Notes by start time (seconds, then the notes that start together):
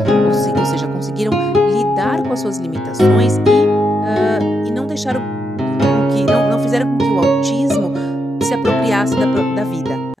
0.05 A#2 C#3 G#3 C4 G#4
0.55 C#3 A#4
1.32 F4
1.55 G#4
2.03 C4
2.24 C3
2.75 A#2
2.99 G#2 D#3 C4 F#4
3.45 D#3 G#4
4.16 F#4
4.41 D#4
5.10 A#2
5.59 C3
5.80 C#3 C#4 F4 A#4 C#5
6.28 C#4 D#5
7.00 A#4
7.22 C#5
7.70 D5 D#5
7.95 F4 A#4
8.41 A#4
8.65 C3 C4 A4
8.69 E4
9.12 A#4
9.17 C4
9.36 A4
9.85 A#4